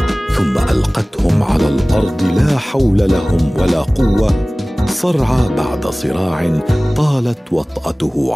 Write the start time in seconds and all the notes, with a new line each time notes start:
Already playing: A#3 B3 D#4 F4 G#4
0.00 A#4
0.09 G#1, snare, clap, closed hi-hat, tambourine, shaker
0.28 G#1, shaker
0.39 open hi-hat, tambourine, shaker
0.58 F1 B3 F4 A#4, kick, closed hi-hat, shaker
0.69 G#1, kick, snare, closed hi-hat, shaker
0.88 snare, shaker
0.99 snare, closed hi-hat
1.18 G#1, snare, closed hi-hat, shaker
1.29 G#2, snare, closed hi-hat, shaker
1.48 G#1, snare, shaker
1.59 A#3 B3 D#4 F4, snare, open hi-hat, shaker
1.78 F#1, snare, closed hi-hat, shaker
1.89 G#1 A#3 B3 D#4 F#4 A#4, kick, closed hi-hat, tambourine, shaker
2.08 shaker
2.19 G#2 B3 F#4 A#4, snare, closed hi-hat, tambourine
2.38 G#2, kick, closed hi-hat, shaker
2.49 snare, clap, closed hi-hat, tambourine, shaker
2.68 shaker
2.79 G#1, closed hi-hat, tambourine, shaker
2.98 kick, closed hi-hat, shaker
3.09 A#3 B3 D#4 F#4 A#4, kick, closed hi-hat, tambourine, shaker
3.28 G#1, shaker
3.39 kick, closed hi-hat, tambourine, shaker
3.58 F#1 B3 F#4 A#4, closed hi-hat, shaker
3.69 snare, clap, closed hi-hat, tambourine, shaker
3.87 G#1, kick, shaker
3.98 F1 B3 F#4 A#4, open hi-hat, shaker
4.18 F#1, closed hi-hat, shaker
4.28 G#1 A#3 B3 D#4 F#4, kick, closed hi-hat, tambourine, shaker
4.48 shaker
4.59 G#2, snare, closed hi-hat, tambourine
4.78 G#2 B3 F#4 A#4, kick, closed hi-hat, shaker
4.88 snare, clap, closed hi-hat, tambourine, shaker
5.07 shaker
5.18 G#1, closed hi-hat, tambourine, shaker
5.37 B3 F#4 A#4, kick, closed hi-hat, shaker
5.49 A#3 B3 D#4 F4
5.56 F#4
6.09 C#5 F#5
6.28 A#4 D#5
6.39 F#4 B4
6.58 D#4 G#4
6.68 G#1 A#3 B3 D#4 F#4 A#4, kick, crash, shaker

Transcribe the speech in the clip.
ثم ألقتهم على الأرض لا حول لهم ولا قوة صرعى بعد صراع طالت وطأته